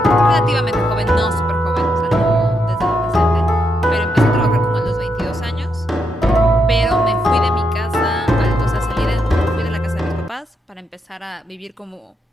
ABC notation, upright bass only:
X:1
M:6/8
L:1/8
Q:3/8=58
K:none
V:1 name="Upright bass" clef=bass
A,,,2 A,,, E,,3 | A,,,2 A,,, E,,3 | A,,,2 A,,, E,,3 | A,,,2 A,,, E,,3 |
A,,,2 A,,, E,,3 |]